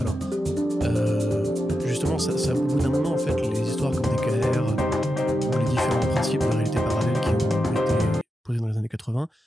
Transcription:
Already playing: C4
0.07 F3 C4 A4 D5, low conga, cabasa
0.21 G3, muted conga, cabasa
0.32 G4, cabasa
0.46 high conga, cabasa
0.57 D4, muted conga, cabasa
0.71 cabasa
0.81 high conga, low conga, cabasa
0.95 C5, cabasa
1.07 muted conga, cabasa
1.20 cabasa
1.31 G4, high conga, cabasa
1.45 muted conga, cabasa
1.56 cabasa
1.70 C4, high conga, cabasa
1.80 muted conga, cabasa
1.95 cabasa
2.05 C4 C5, low conga, cabasa
2.18 G3, muted conga, cabasa
2.30 G4, cabasa
2.44 high conga, cabasa
2.55 D4, muted conga, cabasa
2.70 cabasa
2.79 high conga, low conga, cabasa
2.93 C5, cabasa
3.05 muted conga, cabasa
3.19 cabasa
3.29 G4, low conga, cabasa
3.43 muted conga, high conga, cabasa
3.55 cabasa
3.68 C4, cabasa
3.79 muted conga, cabasa
3.92 high conga, cabasa
4.03 C2 C3 G3 C4 D#4 G4 C5, kick, closed hi-hat, mid tom, low conga, cabasa
4.18 G3, closed hi-hat, muted conga, cabasa
4.28 G4, cabasa
4.42 C4 D#4 G4 C5, closed hi-hat, high conga, cabasa
4.53 D#4, kick, closed hi-hat, mid tom, muted conga, cabasa
4.68 djembe tone, cabasa
4.78 C4 D#4 G4 C5, high conga, low conga, cabasa
4.92 C5, closed hi-hat, djembe tone, cabasa
5.03 kick, closed hi-hat, mid tom, muted conga, cabasa
5.16 C2 C4 D#4 G4 C5, closed hi-hat, cabasa
5.27 G4, high conga, cabasa
5.42 closed hi-hat, muted conga, cabasa
5.52 C4 D#4 G4 C5, kick, closed hi-hat, mid tom, cabasa
5.66 C4, closed hi-hat, high conga, cabasa
5.77 C4 D#4 G4 C5, muted conga, djembe slap, cabasa
5.91 closed hi-hat, djembe slap, djembe tone, cabasa
6.02 C2 C4 D#4 F4 G4 C5, kick, closed hi-hat, mid tom, low conga, cabasa
6.15 G3, closed hi-hat, muted conga, djembe slap, cabasa
6.27 G4, cabasa
6.40 C4 D#4 G4 C5, closed hi-hat, high conga, cabasa
6.52 D#4, kick, closed hi-hat, mid tom, muted conga, cabasa
6.66 closed hi-hat, cabasa
6.76 C4 D#4 G4 C5, kick, high conga, low conga, cabasa
6.90 C5, closed hi-hat, djembe tone, cabasa
7.01 kick, closed hi-hat, mid tom, muted conga, djembe tone, cabasa
7.15 C4 D#4 G4 C5, closed hi-hat, cabasa
7.26 G4, djembe tone, low conga, cabasa
7.40 closed hi-hat, muted conga, high conga, cabasa
7.51 C4 D#4 G4 C5, kick, closed hi-hat, mid tom, cabasa
7.65 C4, closed hi-hat, djembe tone, cabasa
7.76 C4 D#4 G4 C5, muted conga, cabasa
7.89 closed hi-hat, high conga, cabasa
8.00 A3 C4 D4 F4 A4 C5, kick, closed hi-hat, mid tom, low conga, cabasa
8.14 G3, closed hi-hat, muted conga, cabasa

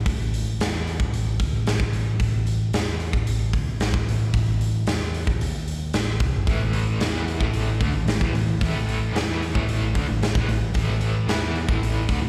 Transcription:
0.05 A1, kick, open hi-hat
0.34 open hi-hat
0.59 E2, snare, open hi-hat
0.87 open hi-hat
0.99 A1, kick
1.14 open hi-hat
1.40 D2, kick, open hi-hat
1.53 A1
1.67 A1, snare, open hi-hat
1.79 A1, kick
1.93 A1, open hi-hat
2.20 A1, kick, open hi-hat
2.47 open hi-hat
2.73 E2, snare, open hi-hat
3.00 open hi-hat
3.13 A1, kick
3.27 open hi-hat
3.53 D2, kick, open hi-hat
3.67 A1
3.80 A1, snare, open hi-hat
3.94 A1, kick
4.09 A1, open hi-hat
4.34 A1, kick, open hi-hat
4.61 open hi-hat
4.87 E2, snare, open hi-hat
5.14 open hi-hat
5.27 A1, kick
5.41 D#2, open hi-hat
5.68 open hi-hat
5.93 A1, snare, open hi-hat
6.20 C2, kick, open hi-hat
6.34 G1
6.47 A1 A2 E3 A3, kick, open hi-hat
6.73 open hi-hat
7.00 E2 E3 B3 E4, snare, open hi-hat
7.28 open hi-hat
7.40 A1 A2 E3 A3, kick
7.53 open hi-hat
7.80 D2 D3 A3, kick, open hi-hat
7.94 A1 A2 E3
8.06 A1 A2 E3, snare, open hi-hat
8.21 A1 A2 E3, kick
8.33 A1 A2 E3, open hi-hat
8.61 A1 A2 E3 A3, kick, open hi-hat
8.89 open hi-hat
9.13 E2 E3 B3 E4, snare, open hi-hat
9.42 open hi-hat
9.55 A1 A2 E3 A3, kick
9.69 open hi-hat
9.95 D2 D3 A3, kick, open hi-hat
10.08 A1 A2 E3
10.21 A1 A2 E3, snare, open hi-hat
10.35 A1 A2 E3, kick
10.48 A1 A2 E3, open hi-hat
10.74 A1 A2 E3 A3, kick, open hi-hat
11.01 open hi-hat
11.28 E2 E3 B3 E4, snare, open hi-hat
11.55 open hi-hat
11.69 A1 A2 E3 A3, kick
11.83 open hi-hat
12.08 D2 D3 A3, kick, open hi-hat
12.21 A1 A2 E3

